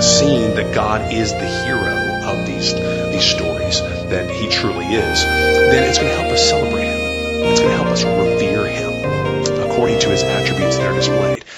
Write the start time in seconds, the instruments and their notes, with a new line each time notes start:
Already playing: harp A#1 A#3 D4, violin D5
0.17 harp F2
0.35 violin D#5
0.59 harp D#2
0.97 harp F2, violin F5
1.40 harp F4, violin G5
1.86 harp G#3
2.27 violin D#5
2.32 harp A#1
2.75 harp F2
3.20 harp D#2
3.63 harp F2
4.07 violin D#5
4.11 harp F4
4.30 violin C#5
4.51 violin F5
4.55 harp G#3
4.75 violin G#5
4.95 harp D#2, violin G5
5.20 harp A#4
5.40 harp C5
5.58 harp A#4
5.77 harp F4, violin F5
6.00 harp A#4, violin D#5
6.20 harp A#3, violin F5
6.42 harp G#3
6.62 harp A#3, violin D#5
6.84 harp C4
7.05 harp A#3
7.25 harp A#4
7.44 harp A#1, violin A#4
7.64 harp G#4, violin C5
7.85 harp A#4, violin D5
8.04 harp G#4, violin F5
8.25 harp F4, violin D#5
8.45 harp G#4
8.66 harp C4
8.86 harp A#3
9.03 harp G1, violin C5
9.25 harp G4, violin A#4
9.45 harp A#4, violin D5
9.65 harp G4, violin F5
9.83 harp C2, violin E5
10.05 harp G4
10.24 harp A4
10.45 harp G4
10.61 harp E4, violin D5
10.80 violin C5
10.85 harp G4
11.00 violin D5
11.06 harp D4
11.26 harp C4